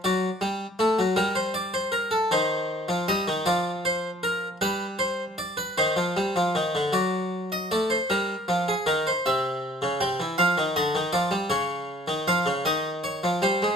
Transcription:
X:1
M:6/8
L:1/16
Q:3/8=52
K:Cm
V:1 name="Harpsichord"
d6 B c d c B =A | c4 e2 d2 c2 B2 | =B2 c2 d B c6 | d3 e d c B3 A B c |
=e4 g2 f2 _e2 d2 | [K:Dblyd] d4 f2 e2 d2 c2 |]
V:2 name="Harpsichord" clef=bass
^F,2 G,2 =A, F, G,6 | E,3 F, G, E, F,6 | G,6 E, F, G, F, E, D, | ^F,4 =A,2 G,2 =F,2 E,2 |
C,3 _D, C, =E, F, _E, =D, E, F, G, | [K:Dblyd] D,3 E, F, D, E,3 F, G, A, |]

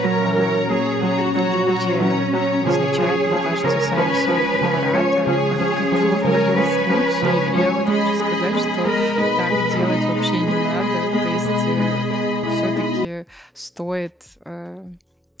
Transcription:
X:1
M:4/4
L:1/16
Q:1/4=92
K:G#m
V:1 name="Violin section"
[ca]2 [ca]2 [ca]2 [ca]2 [ca]2 [ca]2 [ca]2 [ca]2 | [cg]2 [cg]2 [cg]2 [cg]2 [cg]2 [cg]2 [cg]2 [cg]2 | [cg]2 [cg]2 [cg]2 [cg]2 [cg]2 [cg]2 [cg]2 [cg]2 | [db]2 [db]2 [db]2 [db]2 [db]2 [db]2 [db]2 [db]2 |
[db]2 [db]2 [db]2 [db]2 [db]2 [db]2 [db]2 [db]2 |]
V:2 name="Cello section"
A4 G3 F F4 C4 | G6 A2 B6 c2 | G6 A2 B6 c2 | G6 A2 B4 D4 |
G12- G2 z2 |]
V:3 name="French horn section"
z16 | z16 | z16 | z16 |
z12 E3 F |]
V:4 name="Ambient pad"
[A,,F,Cc]16 | [^E,G,Cc]16- | [^E,G,Cc]16 | [B,,G,B,d]16- |
[B,,G,B,d]16 |]
V:5 name="Synth pluck" clef=bass
F,2 F2 A,2 F,2 C2 F2 F,2 C2 | C,2 C2 ^E,2 C,2 G,2 C2 C,2 G,2 | C,2 C2 ^E,2 C,2 G,2 C2 C,2 G,2 | G,2 G2 B,2 G,2 D2 G2 G,2 D2 |
G,2 G2 B,2 G,2 D2 G2 G,2 D2 |]
V:6 name="Viola section" clef=bass
F,2 F,2 F,2 F,2 F,2 F,2 F,2 F,2 | ^E,2 E,2 E,2 E,2 E,2 E,2 E,2 E,2 | ^E,2 E,2 E,2 E,2 E,2 E,2 E,2 E,2 | G,2 G,2 G,2 G,2 G,2 G,2 G,2 G,2 |
G,2 G,2 G,2 G,2 G,2 G,2 G,2 G,2 |]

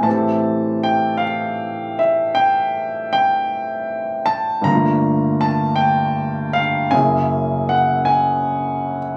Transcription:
X:1
M:4/4
L:1/16
Q:"Swing" 1/4=52
K:Aphr
V:1 name="Grand piano"
a2 g2 f2 e2 g2 g4 a2 | b2 a2 g2 f2 _a2 _g2 a3 z |]
V:2 name="Grand piano"
[A,,E,CGA]16 | [G,,D,A,B,F]8 [_G,,_D,B,_F_A]8 |]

